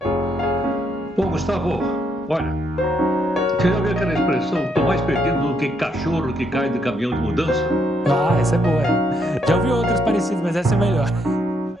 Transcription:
0.01 F1 F4 G#4 C#5
0.39 C#5 F5
0.43 G#4
0.63 G#3 A#3 C#4
1.21 F1
1.80 G#3 A#3 C#4
2.39 D#2
2.78 F#4 C5
2.99 F#3 C#4 D#4
3.36 F#4 A#4 C#5
3.59 A#1
3.96 D#5
4.15 F#3 C#4 D#4 F5
4.55 D#5
4.76 A#1 A#2 F4 G#4 C#5
5.15 G#4 C#5 F5
5.35 G#3 A#3 C#4
5.94 F1
6.52 G#3 A#3 C#4
7.12 D#2
7.48 F#4 C5
7.70 F#3 C#4 D#4
8.06 F#4 A#4 C#5
8.29 A#1 A#2
8.64 D#5
8.84 F5
8.88 F#3 C#4 D#4
9.22 D#5
9.43 A#1 C#5
9.47 F#4 A#4
9.84 A#4 C#5 F5
10.06 F#3 C#4 D#4
10.65 A#1 A#2
11.25 F#3 C#4 D#4

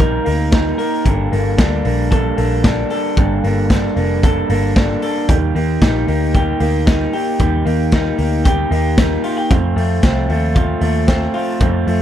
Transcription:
Already playing: A#1 C3 A#3 D#4
0.00 G3 A#3 D#4 A#4, kick
0.26 D2 A#3 D#4 A#4, open hi-hat
0.52 C3 G3 A#3 D#4 A#4, kick, snare, closed hi-hat
0.79 A#3 D#4 A#4, open hi-hat
1.05 G1 G2 D3 G3 A#3 D4 A4, kick, closed hi-hat
1.31 G1 G3 A#3 D4 A4, open hi-hat
1.58 D2 G2 D3 G3 A#3 D4 A4, kick, snare, closed hi-hat
1.84 A#1 G3 A#3 D4 A4, open hi-hat
2.11 G3 A#3 D4 A4, kick, closed hi-hat
2.38 A#1 G3 A#3 D4 A4, open hi-hat
2.64 G2 D3 G3 A#3 D4 A4, kick, snare, closed hi-hat
2.90 G3 A#3 D4 A4, open hi-hat
3.17 G1 G2 D3 G3 A#3 D4 A4, kick, closed hi-hat
3.44 G1 G3 A#3 D4 A4, open hi-hat
3.70 G2 D3 G3 A#3 D4 A4, kick, snare, closed hi-hat
3.96 F1 G3 A#3 D4 A4, open hi-hat
4.23 G3 A#3 D4 A4, kick, closed hi-hat
4.50 G1 G3 A#3 D4 A4, open hi-hat
4.76 G2 D3 G3 A#3 D4 A4, kick, snare, closed hi-hat
5.02 G3 A#3 D4 A4, open hi-hat
5.29 D#2 D#3 G3 A#3 D#4 G4, kick, closed hi-hat
5.55 D#2 A#3 D#4 G4, open hi-hat
5.81 A#1 D#3 G3 A#3 D#4 G4, kick, snare, closed hi-hat
6.08 D2 A#3 D#4 G4, open hi-hat
6.34 G3 A#3 D#4 G4, kick, closed hi-hat
6.60 D2 A#3 D#4 G4, open hi-hat
6.86 D#3 G3 A#3 D#4 G4, kick, snare, closed hi-hat
7.13 A#3 D#4 G4, open hi-hat
7.39 D#2 D#3 G3 A#3 D#4 G4, kick, closed hi-hat
7.66 D#2 A#3 D#4 G4, open hi-hat
7.92 D#3 G3 A#3 D#4 G4, kick, snare, closed hi-hat
8.18 D2 A#3 D#4 G4, open hi-hat
8.45 G3 A#3 D#4 G4, kick, closed hi-hat
8.71 D#2 A#3 D#4 G4, open hi-hat
8.97 D#3 G3 A#3 D#4 G4, kick, snare, closed hi-hat
9.24 A#3 D#4 F4 G4, open hi-hat
9.37 G4
9.50 F2 C3 F3 A3 C4 F4, kick, closed hi-hat
9.76 F2 F3 A3 C4 F4, open hi-hat
10.03 C2 F2 C3 F3 A3 C4 F4, kick, snare, closed hi-hat
10.29 D#2 F3 A3 C4 F4, open hi-hat
10.56 F3 A3 C4 F4, kick, closed hi-hat
10.81 D#2 F3 A3 C4 F4, open hi-hat
11.08 F2 C3 F3 A3 C4 F4, kick, snare, closed hi-hat
11.34 F3 A3 C4 F4, open hi-hat
11.60 F2 C3 F3 A3 C4 F4, kick, closed hi-hat
11.87 F2 F3 A3 C4 F4, open hi-hat

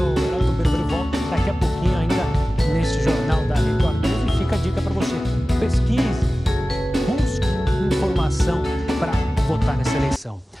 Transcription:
Already playing: C#2 A3 F#4
0.16 A3 C#4 F#4 A4 C#5, snare, closed hi-hat, tambourine
0.40 B1 E4, kick, open hi-hat, tambourine
0.52 A1
0.65 D2 A3 D4 F#4 A4, kick, closed hi-hat, tambourine
0.89 F#3 C#4 D4 A4, closed hi-hat, tambourine
1.13 A3 B3 D4 F#4 A4 D5, snare, closed hi-hat, tambourine
1.27 snare
1.37 F#2 F#3 D4 A4, kick, closed hi-hat, tambourine
1.49 D2
1.61 D3 A3 D4 F#4 A4, kick, closed hi-hat, tambourine
1.85 A1 F#3 B3 D4 A4, kick, closed hi-hat, tambourine
2.09 F#3 A3 D4 F#4 A4 D5, snare, closed hi-hat, tambourine
2.22 C#2
2.34 F#1, kick, closed hi-hat, tambourine
2.46 G#1
2.58 A1 A3 B3 C#4 E4 A4 B4, kick, closed hi-hat, tambourine
2.82 C#4 A4, closed hi-hat, tambourine
3.06 B3 C#4 E4 A4 B4 C#5, snare, closed hi-hat, tambourine
3.21 snare
3.31 C#2 G#4, kick, closed hi-hat, tambourine
3.43 A1
3.54 A2 A3 B3 C#4 E4 F#4 A4, kick, closed hi-hat, tambourine
3.79 E2 A3 E4, kick, closed hi-hat, tambourine
4.03 A1 B3 C#4 E4 F#4 B4 C#5, snare, closed hi-hat, tambourine
4.28 E1 B3 E4 F#4 G#4, kick, open hi-hat, tambourine
4.52 E4, closed hi-hat, tambourine
4.77 C#4, closed hi-hat, tambourine
4.90 snare
5.00 B3 E4 F#4 G#4, snare, closed hi-hat, tambourine
5.15 snare
5.25 B1, closed hi-hat, tambourine
5.37 D2
5.49 E2 B3 E4 F#4 G#4, kick, closed hi-hat, tambourine
5.73 B1 B3, kick, closed hi-hat, tambourine
5.97 B3 E4 F#4 G#4, snare, closed hi-hat, tambourine
6.22 E1, kick, open hi-hat, tambourine
6.46 F#1 A3 C#4 F#4 G#4 A4, kick, closed hi-hat, tambourine
6.70 C#4 B4, closed hi-hat, tambourine
6.94 A3 B3 C#4 F#4 A4 C#5, snare, closed hi-hat, tambourine
7.08 snare
7.18 A1 A4, kick, closed hi-hat, tambourine
7.31 F#1
7.42 F#2 A3 C#4 F#4 G#4 A4, kick, closed hi-hat, tambourine
7.67 C#2 A3 F#4, kick, closed hi-hat, tambourine
7.91 A3 C#4 F#4 A4 B4 C#5, snare, closed hi-hat, tambourine
8.16 C#2 E4, kick, closed hi-hat, tambourine
8.39 D2 A3 D4 F#4 A4, kick, closed hi-hat, tambourine
8.64 F#3 C#4 D4 A4, closed hi-hat, tambourine
8.77 snare
8.88 A3 B3 D4 F#4 A4 D5, snare, closed hi-hat, tambourine
9.12 F#2 F#3 D4 A4, kick, closed hi-hat, tambourine
9.25 D2
9.36 A1 A3 C#4 E4 A4, kick, closed hi-hat, tambourine
9.50 A2
9.61 A1 E3 B3 C#4 A4, kick, closed hi-hat, tambourine
9.75 B1
9.85 E3 A3 C#4 E4 A4 C#5, snare, tambourine
9.99 C#2, snare
10.11 F#1, snare, tambourine

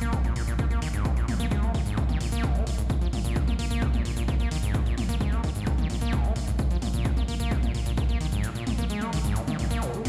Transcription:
0.01 A#1 A#3, closed hi-hat, shaker
0.13 A#2, kick, closed hi-hat, shaker
0.24 A#2, closed hi-hat, mid tom, shaker
0.36 A#1 A#2, open hi-hat
0.47 A#1 A#2, closed hi-hat, shaker
0.59 A#3, kick, closed hi-hat, shaker
0.71 A#3, closed hi-hat, shaker
0.82 A#1 D#3, open hi-hat
0.94 A#1 G#2, closed hi-hat, shaker
1.05 A#2, kick, closed hi-hat, shaker
1.17 A#2, closed hi-hat, shaker
1.28 A#1 A#2, mid tom, open hi-hat
1.40 A#1 A#3, closed hi-hat, shaker
1.51 G#3, kick, closed hi-hat, shaker
1.63 A#3, closed hi-hat, mid tom, shaker
1.74 A#1 D#3, kick, open hi-hat
1.86 A#1 G#2, closed hi-hat, shaker
1.97 A#2, kick, closed hi-hat, shaker
2.09 D#3, closed hi-hat, mid tom, shaker
2.20 A#1 A#2, open hi-hat
2.32 A#1 A#3, shaker
2.44 A#2, kick, closed hi-hat, shaker
2.55 A#3, closed hi-hat, shaker
2.67 A#1 A#2, open hi-hat
2.78 A#1 G#2, closed hi-hat, shaker
2.90 A#2, kick, closed hi-hat, shaker
3.01 F3, closed hi-hat, shaker
3.13 A#1 A#2, mid tom, open hi-hat
3.24 A#1 A#2, closed hi-hat, shaker
3.36 A#1, kick, closed hi-hat, shaker
3.48 A#3, closed hi-hat, mid tom, shaker
3.59 A#1 A#3, open hi-hat
3.71 A#1 A#3, closed hi-hat, shaker
3.82 A#2, kick, closed hi-hat, shaker
3.94 A#2, closed hi-hat, mid tom, shaker
4.05 A#1 A#2, open hi-hat
4.17 A#1 A#2, closed hi-hat, shaker
4.28 A#3, kick, closed hi-hat, shaker
4.40 A#3, closed hi-hat, shaker
4.51 A#1 D#3, open hi-hat
4.63 A#1 G#2, closed hi-hat, shaker
4.74 A#2, kick, closed hi-hat, shaker
4.86 A#2, closed hi-hat, shaker
4.97 A#1 A#2, mid tom, open hi-hat
5.09 A#1 A#3, closed hi-hat, shaker
5.21 G#3, kick, closed hi-hat, shaker
5.32 A#3, closed hi-hat, mid tom, shaker
5.44 A#1 D#3, kick, open hi-hat
5.55 A#1 G#2, closed hi-hat, shaker
5.67 A#2, kick, closed hi-hat, shaker
5.78 D#3, closed hi-hat, mid tom, shaker
5.90 A#1 A#2, open hi-hat
6.01 A#1 A#3, closed hi-hat, shaker
6.13 A#2, kick, closed hi-hat, shaker
6.24 A#3, closed hi-hat, shaker
6.36 A#1 A#2, open hi-hat
6.47 A#1 G#2, closed hi-hat, shaker
6.59 A#2, kick, closed hi-hat, shaker
6.71 F3, closed hi-hat, shaker
6.82 A#1 A#2, mid tom, open hi-hat
6.94 A#1 A#2, closed hi-hat, shaker
7.05 A#1, kick, closed hi-hat, shaker
7.17 A#3, closed hi-hat, mid tom, shaker
7.28 A#1 A#3, open hi-hat
7.40 A#1 A#3, closed hi-hat, shaker
7.51 A#2, kick, closed hi-hat, shaker
7.63 A#2, closed hi-hat, mid tom, shaker
7.74 A#1 A#2, open hi-hat
7.86 A#1 A#2, closed hi-hat, shaker
7.97 A#3, kick, closed hi-hat, shaker
8.09 A#3, closed hi-hat, shaker
8.20 A#1 D#3, open hi-hat
8.32 A#1 G#2, closed hi-hat, shaker
8.44 A#2, closed hi-hat, shaker
8.55 A#2, closed hi-hat, shaker
8.67 A#1 A#2, mid tom, open hi-hat
8.78 A#1 A#3, closed hi-hat, shaker
8.90 G#3, closed hi-hat, shaker
9.01 A#3, closed hi-hat, mid tom, shaker
9.13 A#1 D#3, open hi-hat
9.24 A#1 G#2, closed hi-hat, shaker
9.36 A#2, closed hi-hat, shaker
9.47 D#3, closed hi-hat, mid tom, shaker
9.59 A#1 A#2, open hi-hat
9.71 A#1 A#3, closed hi-hat, shaker
9.82 A#2, closed hi-hat, shaker
9.94 A#3, closed hi-hat, shaker
10.05 A#1 A#2, mid tom, open hi-hat

